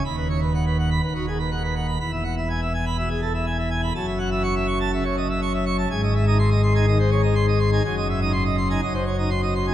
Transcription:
<<
  \new Staff \with { instrumentName = "Pipe organ" } { \time 4/4 \key gis \phrygian \tempo 4 = 123 b''16 b'16 cis''16 b'16 fis''16 b'16 fis''16 b''16 b'16 fis'16 gis'16 b'16 fis''16 b'16 fis''16 b''16 | b''16 e''16 fis''16 e''16 gis''16 e''16 gis''16 b''16 e''16 gis'16 a'16 e''16 gis''16 e''16 gis''16 b''16 | a''16 e''16 fis''16 e''16 cis'''16 e''16 cis'''16 a''16 e''16 cis''16 dis''16 e''16 cis'''16 e''16 cis'''16 a''16 | gis''16 dis''16 e''16 dis''16 bis''16 dis''16 bis''16 gis''16 dis''16 bis'16 cis''16 dis''16 bis''16 dis''16 bis''16 gis''16 |
gis''16 dis''16 e''16 dis''16 bis''16 dis''16 bis''16 gis''16 dis''16 bis'16 cis''16 dis''16 bis''16 dis''16 bis''16 gis''16 | }
  \new Staff \with { instrumentName = "Pipe organ" } { \clef bass \time 4/4 \key gis \phrygian << { dis,2 dis,16 dis16 r4. | e,2 b,16 r4. r16 | fis,2 cis16 r4. r16 | gis,8. dis'16 r8. dis'16 dis16 r8 dis'16 r8. dis'16 |
fis,8. dis'16 r8. dis'16 fis,8. dis'16 r8. dis'16 | } \\ { dis,,2 dis,,2 | e,,1 | fis,,1 | gis,,1 |
fis,,2 fis,,2 | } >> }
>>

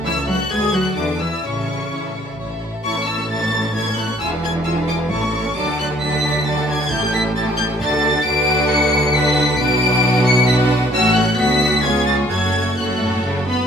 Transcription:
<<
  \new Staff \with { instrumentName = "Violin section" } { \time 3/4 \key a \major \tempo 4 = 132 e'''8 fis'''8 gis'''8 fis'''8 d'''8 e'''8 | cis'''2 r4 | cis'''8 e'''8 a'''4 gis'''8 fis'''8 | e'''8 gis'''8 e'''8 d'''8 cis'''4 |
d'''8 fis'''8 b'''4 a'''8 gis'''8 | g'''8 b'''8 a'''8 g'''8 a'''4 | \key b \dorian d''''4 cis''''4 b'''4 | d''''4. cis''''8 b'''8 r8 |
e'''8 fis'''8 b'''4 gis'''8 a'''8 | gis'''4 fis'''4 r8 b''8 | }
  \new Staff \with { instrumentName = "Violin section" } { \time 3/4 \key a \major <cis'' e''>16 <a' cis''>16 <cis'' e''>16 <a' cis''>16 <fis' b'>16 <a' d''>16 <fis' b'>16 <a' d''>16 <e' b'>16 <gis' d''>16 <e' b'>16 <gis' d''>16 | <e' cis''>16 <a' e''>16 <e' cis''>16 <a' e''>16 <e' cis''>16 <a' e''>16 <e' cis''>16 <a' e''>16 <e' cis''>16 <a' e''>16 <e' cis''>16 <a' e''>16 | <cis'' a''>16 <a' cis'''>16 <cis'' a''>16 <a' cis'''>16 <cis'' a''>16 <a' cis'''>16 <cis'' a''>16 <a' cis'''>16 <cis'' a''>16 <a' cis'''>16 <cis'' a''>16 <a' cis'''>16 | <gis' gis''>16 <b' f''>16 <gis' gis''>16 <b' f''>16 <gis' gis''>16 <b' f''>16 <gis' gis''>16 <b' f''>16 <cis'' a''>16 <a' cis'''>16 <cis'' a''>16 <a' cis'''>16 |
<d'' a''>16 <a' fis''>16 <d'' a''>16 <a' fis''>16 <d'' a''>16 <a' fis''>16 <d'' a''>16 <a' fis''>16 <d'' a''>16 <a' fis''>16 <d'' a''>16 <a' fis''>16 | <g' a''>16 <a' g''>16 <g' a''>16 <a' g''>16 <g' a''>16 <a' g''>16 <g' a''>16 <a' g''>16 <d'' a''>16 <a' fis''>16 <d'' a''>16 <a' fis''>16 | \key b \dorian <b' fis''>2 <b' fis''>4 | <b' fis''>2 <b' fis''>4 |
<fis' fis''>4 <fis' fis''>4 <gis' cis''>4 | <a' cis''>4 <a' cis''>4. b'8 | }
  \new Staff \with { instrumentName = "Viola section" } { \time 3/4 \key a \major e'8 fis'8 gis'8 fis'8 d'8 e'8 | cis'2 r4 | <a e'>16 cis'16 <a e'>16 cis'16 <a e'>16 cis'16 <a e'>16 cis'16 <a e'>16 cis'16 <a e'>16 cis'16 | <e' f'>16 <d' e'>16 <e' f'>16 <d' e'>16 <e' f'>16 <d' e'>16 <e' f'>16 <d' e'>16 <a e'>16 cis'16 <a e'>16 cis'16 |
<fis fis'>16 <a d'>16 <fis fis'>16 <a d'>16 <fis fis'>16 <a d'>16 <fis fis'>16 <a d'>16 <fis fis'>16 <a d'>16 <fis fis'>16 <a d'>16 | <a e'>16 <cis' g'>16 <a e'>16 <cis' g'>16 <a e'>16 <cis' g'>16 <a e'>16 <cis' g'>16 <a fis'>16 <d' a'>16 <a fis'>16 <d' a'>16 | \key b \dorian <d' fis'>2 <d' fis'>4 | <d' fis'>2 <d' fis'>4 |
<cis' fis'>4 <b fis'>4 <b eis'>4 | <a fis'>4 <a fis'>4. r8 | }
  \new Staff \with { instrumentName = "Cello section" } { \clef bass \time 3/4 \key a \major e8 fis8 gis8 fis8 d8 e8 | cis2 r4 | a,2. | e,2 a,4 |
d2. | a,2 d4 | \key b \dorian d2. | b,2. |
a,4 d,4 cis,4 | fis,4 fis,8 a,8 cis8 b8 | }
  \new Staff \with { instrumentName = "Double bass section" } { \clef bass \time 3/4 \key a \major cis,4 d,4 e,4 | a,,4 a,,4 a,,4 | a,,2. | e,,2 a,,4 |
d,2. | a,,2 d,4 | \key b \dorian d,2. | b,,2. |
a,,4 d,4 cis,4 | fis,,2~ fis,,8 r8 | }
>>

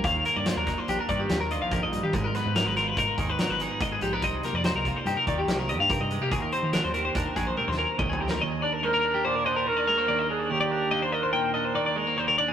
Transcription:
<<
  \new Staff \with { instrumentName = "Clean electric guitar" } { \time 5/4 \key ees \major \tempo 4 = 144 f''8 bes'16 d''16 c''16 bes'8 c''16 g'16 bes'16 d''16 g'8 bes'16 ees''16 f''16 bes'16 ees''8 g'16 | aes'16 bes'16 ces''8 bes'16 ces''16 bes'16 ces''16 bes'8 aes'16 ces''16 bes'16 ces''16 aes'8 ees''16 aes'16 g'16 bes'16 | ees''8 bes'16 d''16 c''16 bes'8 c''16 g'16 bes'16 d''16 g'8 bes'16 ees''16 f''16 bes'16 ees''8 g'16 | aes'16 bes'16 c''8 bes'16 c''16 bes'16 c''16 bes'8 aes'16 c''16 bes'16 c''16 bes'8 ees''16 aes'16 g'16 bes'16 |
ees''8 d''16 bes'16 c''16 bes'8 g'16 c''16 bes'16 ees''16 bes'8 d''16 bes'16 c''16 d''16 ees''8 d''16 | bes'16 d''16 bes'8 ees''16 c''16 ees''16 c''16 g''8 ees''16 c''16 d''16 d''16 bes'8 c''16 bes'16 d''16 aes'16 | }
  \new Staff \with { instrumentName = "Trumpet" } { \time 5/4 \key ees \major r1 r4 | r1 r4 | r1 r4 | r1 r4 |
r4 bes'4 d''8 c''8 bes'4. aes'8 | g'4~ \tuplet 3/2 { g'8 c''16 bes'8.~ } bes'4. r4. | }
  \new Staff \with { instrumentName = "Clean electric guitar" } { \time 5/4 \key ees \major << { r8 bes8 d'8 ees'16 f'16 d'4 bes8 f'4. | r8 ces'8 ees'8 f'8 ees'4 ces'8 ees'4 aes16 ces'16 | r8 bes8 ees'8 f'8 ees'4 bes8 g'4 aes16 bes16 | r8 c'8 d'8 g'8 d'4 c'8 bes'4 c'8 |
r8 d'8 aes16 bes16 d'4 d'4 aes16 bes8. d'8 | r8 d'8 bes8 d'4 d'4 aes16 bes8. d'8 | } \\ { ees,2~ ees,8 ees4. f,8 g,8 | aes,2~ aes,8 ees4. aes,4 | c2~ c8 ees4. c4 | ees,2~ ees,8 ees4. ees,4 |
ees,2 bes,4 ees4 ees,4 | ees,2 bes,4 ees4 ees,4 | } >> }
  \new Staff \with { instrumentName = "Fingered electric bass" } { \clef bass \time 5/4 \key ees \major ees,8 r16 g,8 ees,8 r16 bes,,16 r16 g,8 ees,8. bes,,8 bes,,8 ees16 | aes,,8 r16 aes,8 aes,,8. aes,,16 r16 ees,8 r16 aes,,8 r16 aes,8 bes,,8 | c,8 r16 f,8 c,8 r16 g,16 r16 ees,8 c,8. g,8 g,8 c16 | ees,8 r16 ees8 ees,8. ees,16 r16 bes,,8 r16 ees,8 r16 c,8 d,8 |
r1 r4 | r1 r4 | }
  \new DrumStaff \with { instrumentName = "Drums" } \drummode { \time 5/4 <hh bd>8 hh8 <hh sn>8 <hh bd sn>8 hh8 <hh bd>8 <hh sn>8 hh8 <hh bd>8 hh8 | <hh bd>8 <hh sn>8 <hh sn>8 <hh sn>8 <hh bd>8 <hh bd>8 <hh sn>8 <hh sn>8 <hh bd>8 hh8 | <hh bd>8 <hh sn>8 <hh sn>8 <hh bd>8 hh8 <hh bd>8 <hh sn>8 hh8 <hh bd>8 hh8 | <hh bd>8 hh8 <hh sn>8 hh8 <hh bd>8 <hh bd sn>8 \tuplet 3/2 { tommh8 sn8 r8 <bd toml>8 tomfh8 sn8 } |
r4 r4 r4 r4 r4 | r4 r4 r4 r4 r4 | }
>>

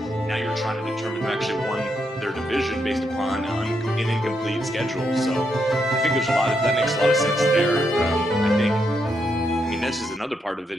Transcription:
<<
  \new Staff \with { instrumentName = "Violin" } { \time 3/4 \key a \minor \tempo 4 = 160 c'2~ c'8 r8 | \key c \major e''8 e''8 e''8 e''8 e''8 e''8 | g''8 g''8 g''8 g''8 g''8 g''8 | c'''8 c'''8 c'''8 c'''8 c'''8 c'''8 |
a''8 a''8 a''8 a''8 a''8 a''8 | \key a \minor a''8 a''8 a''8 a''8 a''8 a''8 | f''8 f''8 f''8 f''8 f''8 f''8 | d''4 d''4 e''4 |
gis''4 gis''8 a''8 b''8 c'''8 | }
  \new Staff \with { instrumentName = "Violin" } { \time 3/4 \key a \minor e''4 d''8 c''8 c'''8 b''8 | \key c \major r4 e''2 | c''2 g''4 | e''4 d''4 c''4 |
e''4 e''4 d''4 | \key a \minor c''4 e''2 | d''2.~ | d''4 b'4 c''4 |
gis''2~ gis''8 r8 | }
  \new Staff \with { instrumentName = "Viola" } { \time 3/4 \key a \minor a'2 e'8 f'8 | \key c \major g'8 a'8 b'8 c''8 g'8. a'16 | g'8 g'8 c'4 c'8 d'8 | e'8 f'8 g'8 a'8 e'8. f'16 |
e'8 e'8 c'4 a'8 c''8 | \key a \minor e''4. f''8 e''4 | b'8 c''8 d''8 c''8 f'8 g'8 | gis'8 a'8 b'8 c''8 a'8 d'8 |
e'2 r4 | }
  \new Staff \with { instrumentName = "Cello" } { \clef bass \time 3/4 \key a \minor a,2~ a,8 r8 | \key c \major c8 c8 c8 c8 c8 c8 | e,8 e,8 e,8 e,8 e,8 e,8 | a,8 a,8 a,8 a,8 a,8 a,8 |
c8 c8 c8 c8 c8 c8 | \key a \minor c8 c8 c8 c8 c8 c8 | d8 d8 d8 d8 d8 d8 | e,4 gis,4 a,4 |
e,2~ e,8 r8 | }
>>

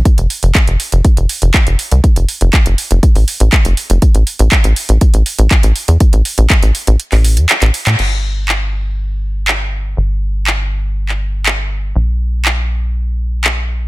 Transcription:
<<
  \new Staff \with { instrumentName = "Analog synth bass" } { \clef bass \time 4/4 \key a \phrygian \tempo 4 = 121 r16 f,,16 r16 f,,16 r16 f,,16 r16 f,,16 r16 f,,16 r16 f,,16 r16 f,,16 r16 c,16 | r16 f,,16 r16 f,,16 r16 f,,16 r16 f,,16 r16 a,,16 r16 a,,16 r16 f,,16 r16 f,,16 | r16 a,,16 r16 a,,16 r16 a,,16 r16 a,,16 r16 a,,16 r16 a,,16 r16 a,,16 r16 e,16 | r16 a,,16 r16 a,,16 r16 a,,16 r16 a,,16 r16 a,,8 e,16 r16 a,,16 r16 a,16 |
g,,1 | g,,1 | bes,,1 | }
  \new DrumStaff \with { instrumentName = "Drums" } \drummode { \time 4/4 <hh bd>16 hh16 hho16 hh16 <hc hh bd>16 hh16 hho16 hh16 <hh bd>16 hh16 hho16 hh16 <hc hh bd>16 hh16 hho16 hh16 | <hh bd>16 hh16 hho16 hh16 <hc hh bd>16 hh16 hho16 hh16 <hh bd>16 hho16 hho16 hh16 <hc hh bd>16 hh16 hho16 hh16 | <hh bd>16 hh16 hho16 hh16 <hc hh bd>16 hh16 hho16 hh16 <hh bd>16 hh16 hho16 hh16 <hc hh bd>16 hh16 hho16 hh16 | <hh bd>16 hh16 hho16 hh16 <hc hh bd>16 hh16 hho16 hh16 hh16 <hc hho>16 hho16 hh16 <hc hh>16 <hc hh>16 hho16 <hc hh>16 |
cymc4 hc4 r4 hc4 | r4 hc4 r16 hc8. hc4 | r4 hc4 r4 hc4 | }
>>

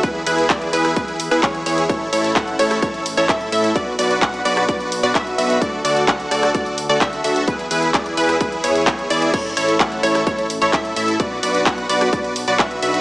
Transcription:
<<
  \new Staff \with { instrumentName = "Synth pluck" } { \time 4/4 \key a \major \tempo 4 = 129 b'8 b'8 d''8 b'8 b'8 r16 b'16 cis''8 cis''8 | cis''8 cis''8 fis''8 cis''8 cis''8 r16 cis''16 e''8 e''8 | d''8 d''8 fis''8 d''8 d''8 r16 d''16 e''8 e''8 | d''8 d''8 fis''8 d''8 d''8 r16 d''16 e''8 e''8 |
b'8 b'8 d''8 b'8 b'8 cis''8 cis''8 d''8 | cis''8 cis''8 fis''8 cis''8 cis''8 r16 cis''16 e''8 e''8 | d''8 d''8 fis''8 d''8 d''8 r16 d''16 e''8 e''8 | }
  \new Staff \with { instrumentName = "Supersaw synth" } { \time 4/4 \key a \major <e' gis' b'>8 <e' gis' b'>8 d''8 <e' gis' b'>8 <e' b'>8 r16 <e' gis' b'>16 <e' gis'>8 <e' gis' cis''>8 | <e' a' cis''>8 <e' a' cis''>8 r8 <e' a' cis''>8 <e' a' cis''>8 r16 <e' a' cis''>16 <e' a'>8 <e' a' e''>8 | <fis' b' d''>8 <fis' b' d''>8 <fis' b' fis''>8 <fis' b' d''>8 <fis' d''>8 r16 <fis' b' d''>16 <fis' b' e''>8 <fis' b' e''>8 | r8 <fis' a' d''>8 r8 <fis' a' d''>8 <fis' a' d''>8 r16 <fis' a' d''>16 <fis' a' e''>8 <fis' a' e''>8 |
<e' gis' b'>8 <e' gis' b'>8 <gis' d''>8 <e' gis' b'>8 <e' gis' b'>8 <e' gis' cis''>8 <e' gis' cis''>8 <e' gis' d''>8 | <e' a' cis''>8 <e' a' cis''>8 r8 <e' a' cis''>8 <e' a' cis''>8 r16 <e' a' cis''>16 <e' a'>8 <e' a' e''>8 | <fis' b' d''>8 <fis' b' d''>8 r8 <fis' b' d''>8 <fis' b'>8 r16 <fis' b' d''>16 <fis' b' e''>8 <fis' b' e''>8 | }
  \new Staff \with { instrumentName = "Analog synth pad" } { \time 4/4 \key a \major << { <e e' b'>1 | a1 | <b fis'>1 | <d a'>1 |
<e e' b'>1 | <a e'>1 | <b fis'>1 | } \\ { gis'1 | cis'1 | d'1~ | d'1 |
gis'1 | cis'1 | d'1 | } >> }
  \new Staff \with { instrumentName = "Analog synth bass" } { \clef bass \time 4/4 \key a \major e,8 e,8 r8 e,8 e,8. e,16 e,8 e,8 | a,,8 a,,8 a,,8 a,,8 a,,8. a,,16 a,,8 a,8 | b,,8 b,,8 b,,8 b,,8 b,,8. b,,16 b,,8 b,,8 | r8 d,8 d,8 d,8 d,8. d,16 d,8 d,8 |
e,8 e,8 e,8 e,8 e,8 e,8 e,8 e,8 | a,,8 a,,8 a,,8 a,,8 a,,8. a,,16 a,8 a,,8 | b,,8 b,,8 b,,8 b,,8 b,,8. b,,16 b,,8 b,,8 | }
  \new DrumStaff \with { instrumentName = "Drums" } \drummode { \time 4/4 <hh bd>8 hho16 hh16 <hc hh bd>16 hh16 hho16 <hh ss>16 <hh bd>16 hh16 hho16 hh16 <hc hh bd>16 hh16 hho16 hh16 | <hh bd>8 hho16 hh16 <hc hh bd>16 hh16 <hho ss>16 <hh ss>16 <hh bd>16 hh16 hho16 hh16 <hc hh bd>16 hh16 hho16 hh16 | <hh bd>8 hho16 hh16 <hc hh bd>16 hh16 hho16 <hh ss>16 <hh bd>16 hh16 hho16 hh16 <hc hh bd>16 hh16 hho16 hh16 | <hh bd>8 hho16 hh16 <hc hh bd>16 hh16 <hho ss>16 <hh ss>16 <hh bd>16 hh16 hho16 hh16 <hc hh bd>16 hh16 hho16 hh16 |
<hh bd>16 hh16 hho16 hh16 <hc hh bd>16 hh16 hho16 <hh ss>16 <hh bd>16 hh16 hho16 hh16 <hc hh bd>16 hh16 hho16 hh16 | <cymc hh bd>8 hho16 hh16 <hc hh bd>16 hh16 <hho ss>16 <hh ss>16 <hh bd>16 hh16 hho16 hh16 <hc hh bd>16 hh16 hho16 hh16 | <hh bd>8 hho16 hh16 <hc hh bd>16 hh16 hho16 <hh ss>16 <hh bd>16 hh16 hho16 hh16 <hc hh bd>16 hh16 hho16 hh16 | }
>>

